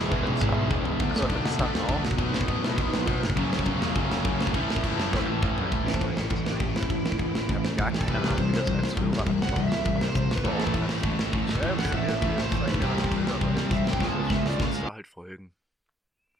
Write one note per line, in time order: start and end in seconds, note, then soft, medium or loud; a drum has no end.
0.00 0.11 E2 medium
0.00 0.11 E2 loud
0.00 0.10 B2 loud
0.00 0.12 E3 loud
0.00 0.11 G#3 loud
0.00 0.10 B3 loud
0.00 0.67 G#4 medium
0.00 0.71 G#5 loud
0.11 0.25 E1 medium
0.11 0.39 E2 medium
0.11 0.40 B2 loud
0.11 0.39 E3 loud
0.11 0.40 G#3 loud
0.11 0.41 B3 loud
0.11 0.41 E4 loud
0.11 kick loud
0.27 0.40 A1 loud
0.27 high tom medium
0.41 0.55 E1 loud
0.41 0.69 E2 medium
0.41 0.70 E2 medium
0.41 0.69 B2 loud
0.41 0.70 B2 loud
0.41 0.70 E3 loud
0.41 0.69 G#3 medium
0.41 0.69 B3 medium
0.41 0.68 E4 loud
0.41 kick loud
0.41 mid tom medium
0.55 0.69 B1 loud
0.70 0.84 E1 loud
0.70 0.99 E2 medium
0.70 1.00 E2 loud
0.70 0.99 B2 medium
0.70 0.99 B2 loud
0.70 0.98 E3 medium
0.70 0.99 G#3 medium
0.70 0.99 B3 loud
0.70 0.99 E4 loud
0.70 kick loud
0.70 floor tom loud
0.85 0.98 E1 medium
0.85 floor tom medium
0.99 1.12 D2 medium
0.99 1.29 D3 loud
0.99 1.29 F#3 medium
0.99 1.28 A3 loud
0.99 1.28 D4 loud
0.99 kick loud
0.99 crash medium
1.15 1.27 D2 loud
1.15 snare loud
1.22 kick medium
1.29 1.42 B1 medium
1.29 1.57 D3 medium
1.29 1.59 F#3 loud
1.29 1.58 A3 loud
1.29 1.59 D4 loud
1.29 kick loud
1.29 crash medium
1.45 1.57 B2 medium
1.45 snare loud
1.58 1.71 D2 loud
1.58 1.89 D3 medium
1.58 1.89 F#3 medium
1.58 1.88 A3 medium
1.58 1.87 D4 loud
1.58 kick loud
1.58 crash medium
1.75 1.86 D2 loud
1.75 snare loud
1.88 2.01 A1 loud
1.88 2.03 D3 medium
1.88 2.19 F#3 loud
1.88 2.03 A3 medium
1.88 2.03 D4 loud
1.88 kick loud
1.88 crash medium
2.04 2.16 B1 medium
2.04 snare loud
2.11 kick medium
2.18 2.30 B1 medium
2.18 2.48 B2 loud
2.18 2.48 F#3 medium
2.18 2.47 B3 loud
2.18 2.47 D#4 loud
2.18 kick loud
2.18 crash medium
2.33 2.45 B1 medium
2.33 snare loud
2.41 kick loud
2.48 2.60 A1 medium
2.48 2.76 B2 medium
2.48 2.77 F#3 medium
2.48 2.77 B3 loud
2.48 2.78 D#4 loud
2.48 kick loud
2.48 crash medium
2.63 2.75 A2 medium
2.63 snare loud
2.77 2.90 B1 loud
2.77 3.07 B2 medium
2.77 3.07 F#3 loud
2.77 3.07 B3 medium
2.77 3.06 D#4 medium
2.77 kick loud
2.77 crash medium
2.92 3.04 B1 medium
2.92 snare loud
3.07 3.19 B2 medium
3.07 3.22 B2 medium
3.07 3.21 F#3 loud
3.07 3.21 B3 loud
3.07 3.21 D#4 loud
3.07 kick loud
3.07 crash medium
3.23 3.34 F#1 medium
3.23 snare loud
3.30 kick medium
3.37 3.49 F#1 loud
3.37 3.67 F#2 loud
3.37 3.66 C#3 loud
3.37 3.66 F#3 loud
3.37 3.66 A3 loud
3.37 3.66 C#4 loud
3.37 kick loud
3.37 crash medium
3.53 3.64 F#1 medium
3.53 snare loud
3.59 kick medium
3.66 3.78 E1 loud
3.66 3.94 F#2 medium
3.66 3.95 C#3 loud
3.66 3.95 F#3 loud
3.66 3.97 A3 loud
3.66 3.97 C#4 loud
3.66 kick loud
3.66 crash medium
3.80 3.93 E2 loud
3.80 4.55 F#2 medium
3.80 4.53 C#3 medium
3.80 4.53 F#3 medium
3.80 snare loud
3.95 4.08 F#1 medium
3.95 4.26 F#2 loud
3.95 4.25 C#3 medium
3.95 4.25 F#3 medium
3.95 4.25 A3 loud
3.95 4.24 C#4 medium
3.95 kick loud
3.95 crash medium
4.11 4.22 F#1 medium
4.11 snare loud
4.25 4.37 F#2 loud
4.25 4.53 F#2 medium
4.25 4.54 C#3 medium
4.25 4.54 F#3 loud
4.25 4.55 A3 loud
4.25 4.55 C#4 loud
4.25 kick loud
4.25 crash medium
4.39 4.51 G#1 medium
4.39 snare loud
4.47 kick medium
4.53 4.66 A1 medium
4.53 4.84 A2 loud
4.53 4.84 E3 loud
4.53 4.83 A3 loud
4.53 4.83 C#4 medium
4.53 4.82 E4 loud
4.53 kick loud
4.53 crash medium
4.70 4.81 A1 medium
4.70 snare loud
4.76 kick medium
4.83 4.96 F#1 medium
4.83 5.11 A2 medium
4.83 5.12 E3 medium
4.83 5.13 A3 loud
4.83 5.13 C#4 loud
4.83 5.13 E4 loud
4.83 kick loud
4.83 crash medium
4.97 5.11 F#2 loud
4.97 5.72 A2 medium
4.97 5.71 E3 medium
4.97 5.71 A3 medium
4.97 snare loud
5.13 5.25 A1 medium
5.13 5.43 A2 medium
5.13 5.43 E3 medium
5.13 5.42 A3 medium
5.13 5.42 C#4 medium
5.13 5.41 E4 medium
5.13 kick loud
5.13 snare medium
5.29 5.40 A1 medium
5.42 5.54 A2 loud
5.42 5.70 A2 medium
5.42 5.71 E3 loud
5.42 5.71 A3 loud
5.42 5.71 C#4 loud
5.42 5.71 E4 loud
5.42 kick loud
5.42 mid tom loud
5.57 5.69 F#2 medium
5.57 floor tom medium
5.71 5.85 A1 medium
5.71 6.00 A2 medium
5.71 6.00 E3 medium
5.71 6.01 A3 loud
5.71 kick loud
5.71 crash medium
5.85 6.00 A1 medium
5.85 6.00 A4 medium
5.85 6.00 C5 medium
5.85 snare loud
5.94 kick medium
6.01 6.29 A1 medium
6.01 6.15 A2 medium
6.01 6.15 E3 medium
6.01 6.15 A4 medium
6.01 6.16 C5 medium
6.01 kick medium
6.01 crash medium
6.16 6.29 C#4 medium
6.16 6.30 A4 medium
6.16 snare loud
6.30 6.58 A1 medium
6.30 6.44 A2 medium
6.30 6.44 E3 medium
6.30 6.45 C#4 medium
6.30 6.45 A4 medium
6.30 kick medium
6.30 crash medium
6.45 6.59 E4 medium
6.45 6.59 G4 medium
6.45 snare loud
6.60 6.74 A1 loud
6.60 6.74 A2 medium
6.60 6.74 E3 medium
6.60 6.74 E4 medium
6.60 6.75 G4 medium
6.60 kick loud
6.60 crash medium
6.75 6.89 A1 medium
6.75 7.62 E4 medium
6.75 snare loud
6.83 kick medium
6.90 7.04 A1 medium
6.90 7.03 A2 medium
6.90 7.03 E3 medium
6.90 kick medium
6.90 crash medium
7.05 7.18 A1 medium
7.05 snare loud
7.12 kick medium
7.19 7.33 A1 medium
7.19 7.33 A2 medium
7.19 7.33 E3 medium
7.19 kick medium
7.19 crash medium
7.34 7.48 A1 medium
7.34 snare loud
7.49 7.77 A1 medium
7.49 7.63 A2 medium
7.49 7.63 E3 medium
7.49 kick loud
7.49 crash medium
7.65 snare loud
7.78 7.92 A1 medium
7.78 7.92 A2 medium
7.78 7.92 E3 medium
7.78 kick loud
7.78 crash medium
7.93 8.07 A1 medium
7.93 8.09 A4 medium
7.93 snare loud
8.01 kick medium
8.08 8.22 C2 medium
8.08 8.37 C3 medium
8.08 8.37 E3 loud
8.08 8.37 G3 loud
8.08 8.37 C4 loud
8.08 8.37 B4 loud
8.08 kick loud
8.08 crash medium
8.23 8.37 C2 medium
8.23 snare loud
8.31 kick medium
8.38 8.65 C2 medium
8.38 8.51 C3 medium
8.38 8.51 E3 loud
8.38 8.51 G3 medium
8.38 8.67 C5 medium
8.38 kick medium
8.38 crash medium
8.54 snare loud
8.67 8.95 C2 medium
8.67 8.81 C3 medium
8.67 8.81 E3 medium
8.67 8.81 G3 medium
8.67 8.82 C5 medium
8.67 kick loud
8.67 crash medium
8.83 snare loud
8.97 9.11 C2 medium
8.97 9.11 C3 medium
8.97 9.11 E3 medium
8.97 9.10 G3 loud
8.97 kick loud
8.97 crash medium
9.12 9.25 C2 medium
9.12 snare loud
9.19 kick medium
9.26 9.40 C2 medium
9.26 9.40 C3 medium
9.26 9.40 E3 medium
9.26 9.40 G3 medium
9.26 kick medium
9.26 crash medium
9.42 9.55 C2 medium
9.42 9.56 F#5 loud
9.42 snare loud
9.49 kick medium
9.56 9.70 C2 medium
9.56 9.69 C3 medium
9.56 9.70 E3 loud
9.56 9.70 G3 medium
9.56 10.00 E5 loud
9.56 kick medium
9.56 crash medium
9.71 9.85 C2 medium
9.71 snare loud
9.85 10.13 C2 medium
9.85 9.99 C3 medium
9.85 9.99 E3 medium
9.85 9.99 G3 medium
9.85 kick loud
9.85 crash medium
10.01 10.16 C5 medium
10.01 snare loud
10.15 10.29 C2 medium
10.15 10.29 C3 medium
10.15 10.29 E3 medium
10.15 10.28 G3 medium
10.15 10.32 C5 medium
10.15 kick loud
10.15 crash medium
10.31 10.44 C2 medium
10.31 10.48 B4 medium
10.31 snare loud
10.37 kick medium
10.45 10.58 A1 medium
10.45 10.73 A2 medium
10.45 10.74 E3 loud
10.45 10.74 A3 medium
10.45 10.75 A4 medium
10.45 kick medium
10.45 crash medium
10.59 10.73 A1 medium
10.59 snare loud
10.67 kick medium
10.74 11.02 A1 medium
10.74 10.88 A2 medium
10.74 10.88 E3 loud
10.74 11.03 A3 loud
10.74 kick medium
10.74 crash medium
10.89 snare loud
11.03 11.31 A1 medium
11.03 11.17 A2 medium
11.03 11.17 E3 medium
11.03 11.32 A3 loud
11.03 kick loud
11.03 crash medium
11.19 snare loud
11.33 11.47 A1 loud
11.33 11.47 A2 medium
11.33 11.47 E3 medium
11.33 11.63 A3 medium
11.33 kick loud
11.33 crash medium
11.48 11.62 A1 medium
11.48 snare medium
11.55 kick medium
11.63 11.77 A1 medium
11.63 11.76 A2 medium
11.63 11.76 E3 medium
11.63 11.92 A3 medium
11.63 kick loud
11.63 crash medium
11.78 11.92 A1 medium
11.78 11.93 F#5 medium
11.78 snare loud
11.85 kick medium
11.92 12.06 A1 loud
11.92 12.06 A2 medium
11.92 12.06 E3 medium
11.92 12.21 A3 loud
11.92 12.36 E5 medium
11.92 kick medium
11.92 crash medium
12.08 12.21 A1 medium
12.08 snare loud
12.22 12.50 A1 loud
12.22 12.35 A2 medium
12.22 12.36 E3 medium
12.22 12.50 A3 loud
12.22 kick loud
12.22 crash medium
12.38 12.51 C5 medium
12.38 snare loud
12.52 12.66 A1 medium
12.52 12.65 A2 medium
12.52 12.66 E3 medium
12.52 12.80 A3 medium
12.52 12.67 C5 loud
12.52 kick loud
12.52 crash medium
12.67 12.80 B1 medium
12.67 12.82 B4 medium
12.67 snare loud
12.74 kick medium
12.81 12.95 C2 medium
12.81 13.10 C3 medium
12.81 13.10 E3 medium
12.81 13.11 G3 loud
12.81 13.11 C4 loud
12.81 13.10 C4 loud
12.81 13.11 G4 loud
12.81 kick loud
12.81 crash medium
12.97 13.10 C2 medium
12.97 snare loud
13.04 kick medium
13.11 13.39 C2 medium
13.11 13.25 C3 medium
13.11 13.25 E3 loud
13.11 13.25 G3 loud
13.11 13.41 G3 medium
13.11 13.42 C4 medium
13.11 kick medium
13.11 crash medium
13.27 snare loud
13.41 13.69 C2 loud
13.41 13.54 C3 medium
13.41 13.54 E3 medium
13.41 13.54 G3 medium
13.41 13.71 G3 loud
13.41 13.71 C4 loud
13.41 kick loud
13.41 crash medium
13.57 snare loud
13.70 13.85 C2 loud
13.70 13.84 C3 medium
13.70 13.84 E3 medium
13.70 13.84 G3 loud
13.70 14.00 G3 medium
13.70 14.00 C4 medium
13.70 13.85 E5 medium
13.70 kick loud
13.70 crash medium
13.85 13.99 C2 medium
13.85 14.00 G5 medium
13.85 snare loud
13.93 kick medium
14.00 14.14 C#2 medium
14.00 14.29 C#3 medium
14.00 14.29 G#3 medium
14.00 14.30 B3 loud
14.00 14.29 C#4 medium
14.00 14.28 C#4 loud
14.00 14.29 A5 loud
14.00 kick medium
14.00 snare medium
14.16 14.29 C#2 medium
14.30 14.44 C#2 medium
14.30 14.43 C#3 medium
14.30 14.44 G#3 medium
14.30 14.58 C#4 medium
14.30 14.44 E5 medium
14.30 kick loud
14.30 snare medium
14.45 14.59 C#2 loud
14.45 14.61 D5 medium
14.45 snare medium
14.59 14.87 C#2 medium
14.59 14.73 C#3 medium
14.59 14.73 G#3 medium
14.59 14.87 C#4 loud
14.59 14.89 F5 medium
14.59 kick loud
14.59 snare medium